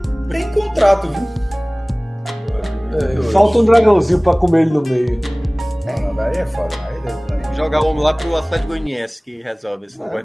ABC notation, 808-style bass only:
X:1
M:4/4
L:1/16
Q:"Swing 16ths" 1/4=81
K:Bbdor
V:1 name="808-style bass" clef=bass
B,,,6- B,,, B,,,3 B,,3 B,,,3 | E,,6 E,,2 B,, z2 _C,,2 =B,,,2 =B,, | B,,,6- B,,, B,,,2 C,, B,,,3 F,, F,,,2 |]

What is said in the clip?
Tem contrato, viu? É, 2022. falta um dragãozinho pra comer ele no meio. Não, não, aí é foda. Não, aí é, não. Tem que jogar o homem lá pro Atlético Goianiense que resolve esse É, negócio.